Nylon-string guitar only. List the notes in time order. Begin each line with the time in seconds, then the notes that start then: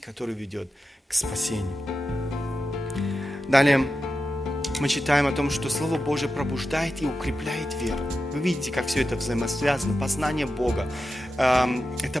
1.23 D3 C4 F4 A4
1.87 C4 F4 A4
2.09 A2
2.31 C4 F4 A4
2.73 A#3 F4 A4
2.95 G3
3.59 A#3 F4 A4
3.81 D3
4.02 A#3 F4 A4
4.45 C4 F4 A4
4.67 D3
5.30 C4 F4 A4
5.53 A2
5.74 C4 F4 A4
6.16 A#3 F4 A4
6.39 G3
7.03 A#3 F4 A4
7.24 D3
7.45 A#3 F4 A4
7.90 C4 F4 A4
8.10 D3
8.75 C4 F4 A4
8.97 A2
9.40 C4 F4 A4
9.61 A#3 F4 A4
9.82 G3
10.25 A#3 F4 A4
10.69 D3 A#3 F4 A4
11.55 D3 C4 F4 A4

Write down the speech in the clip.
который ведет к спасению. Далее мы читаем о том, что Слово Божье пробуждает и укрепляет веру. Вы видите, как все это взаимосвязано. Познание Бога эм,– это